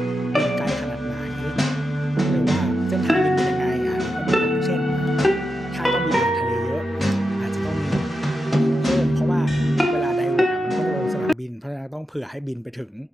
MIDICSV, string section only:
0, 0, Header, 1, 2, 480
1, 0, Start_track
1, 0, Key_signature, 2, "minor"
1, 0, Tempo, 906344
1, 1303, Time_signature, 4, 2, 24, 8
1, 3705, Tempo, 923077
1, 5957, End_track
2, 0, Start_track
2, 0, Title_t, "String section"
2, 0, Program_c, 0, 48
2, 0, Note_on_c, 0, 54, 70
2, 0, Note_on_c, 0, 59, 63
2, 0, Note_on_c, 0, 68, 76
2, 332, Note_off_c, 0, 54, 0
2, 334, Note_off_c, 0, 68, 0
2, 363, Note_on_c, 0, 50, 66
2, 373, Note_on_c, 0, 62, 77
2, 1279, Note_off_c, 0, 59, 0
2, 1302, Note_off_c, 0, 50, 0
2, 1307, Note_off_c, 0, 62, 0
2, 1309, Note_on_c, 0, 57, 67
2, 1310, Note_on_c, 0, 78, 76
2, 1313, Note_on_c, 0, 52, 68
2, 3208, Note_off_c, 0, 57, 0
2, 3209, Note_off_c, 0, 78, 0
2, 3231, Note_on_c, 0, 58, 67
2, 3239, Note_on_c, 0, 67, 77
2, 5135, Note_off_c, 0, 52, 0
2, 5136, Note_off_c, 0, 58, 0
2, 5140, Note_off_c, 0, 67, 0
2, 5173, Note_on_c, 0, 61, 58
2, 5177, Note_on_c, 0, 63, 75
2, 5181, Note_on_c, 0, 54, 65
2, 5957, Note_off_c, 0, 54, 0
2, 5957, Note_off_c, 0, 61, 0
2, 5957, Note_off_c, 0, 63, 0
2, 5957, End_track
0, 0, End_of_file